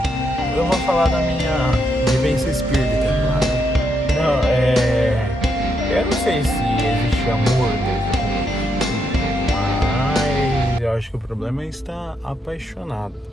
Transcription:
<<
  \new Staff \with { instrumentName = "Soft synth lead" } { \time 4/4 \key c \dorian \tempo 4 = 89 g''8 f''8 g''8 ees''8 c''4. d''8 | ees''4. d''8 c''4. f''8~ | f''8 d''8 f''8 g''8 f''4. g''8 | f''4 r8 f''8 g''4 g''8 f''8 | }
  \new Staff \with { instrumentName = "String machine" } { \time 4/4 \key c \dorian << { <bes c' bes'>1~ | <bes c' bes'>1~ | <bes c' bes'>1~ | <bes c' bes'>1 | } \\ { <c g'>1~ | <c g'>1 | <g f' a'>1~ | <g f' a'>1 | } >> }
  \new Staff \with { instrumentName = "Clean electric guitar" } { \time 4/4 \key c \dorian c'8 d'8 c'8 c'8 d'8 c'4 r8 | c'8 d8 c'8 c'8 d'8 c'4 r8 | c'8 d'8 c'8 c'8 d'8 c'4 r8 | c'8 d'8 c'8 c'8 d'8 c'4 r8 | }
  \new Staff \with { instrumentName = "Overdriven electric guitar" } { \time 4/4 \key c \dorian r1 | r1 | <g, d f bes d' g'>2 <f bes d' g'>4 <f bes d' g'>4 | <g, d f bes d' g'>4. <f bes d' g'>8 <f bes d' g'>4 <f bes d' g'>4 | }
  \new Staff \with { instrumentName = "Analog synth bass" } { \clef bass \time 4/4 \key c \dorian c,8 c,8. r16 c,8 c,8 c,8 c,8 c,8 | c,8 c,8. r16 c,8 c,8 c,8 c,8 c,8 | g,,8 g,,8. r16 g,,8 g,,8 g,,8 g,,8 g,,8 | g,,8 g,,8. r16 g,,8 g,,8 g,,8 g,,8 g,,8 | }
  \new DrumStaff \with { instrumentName = "Drums" } \drummode { \time 4/4 <bd cymr>4 <cymr sn tamb>8 bd8 cymr8 bd8 <cymr sn tamb>4 | <bd cymr>4 <cymr sn tamb>8 bd8 <bd cymr>8 bd8 <cymr sn tamb>4 | <bd cymr>4 <cymr sn tamb>8 bd8 cymr8 bd8 <cymr sn tamb>4 | <bd cymr>4 <cymr sn tamb>8 bd8 <bd cymr>8 bd8 <cymr sn tamb>4 | }
>>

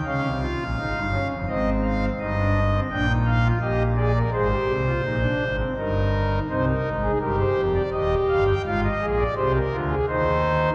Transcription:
<<
  \new Staff \with { instrumentName = "Pipe organ" } { \time 3/4 \key aes \major \tempo 4 = 84 << { f''2 ees''8 f''8 | ees''4 g''8 f''8 ees''8 d''8 | c''2 bes'4 | \key c \minor c''16 bes'8 aes'16 bes'16 c''8 d''16 ees''8 f''16 g''16 |
f''16 ees''8 d''16 c''16 bes'8 aes'16 c''4 | } \\ { des'8 f'8 ees'8 des'8 c'4 | ees'16 d'8 c'16 d'16 ees'8 f'16 g'8 aes'16 bes'16 | aes'16 g'8 f'16 ees'16 d'8 c'16 ees'4 | ees'4 g'4 g'4 |
f'8 aes'8 g'8 f'8 ees'4 | } >> }
  \new Staff \with { instrumentName = "Pipe organ" } { \clef bass \time 3/4 \key aes \major <des, des>16 <c, c>8 <bes,, bes,>16 <aes,, aes,>16 <g,, g,>8 <f,, f,>16 <aes,, aes,>4 | <g,, g,>4 <bes,, bes,>4 <bes,, bes,>4 | <aes,, aes,>8 <c, c>8 <bes,, bes,>8 <aes,, aes,>8 <g,, g,>4 | \key c \minor <c, c>8 <aes,, aes,>8 <g,, g,>8 <f,, f,>8 <ees,, ees,>8 <g,, g,>8 |
<aes,, aes,>8 <bes,, bes,>8 <c, c>8 <d, d>8 <ees, ees>4 | }
>>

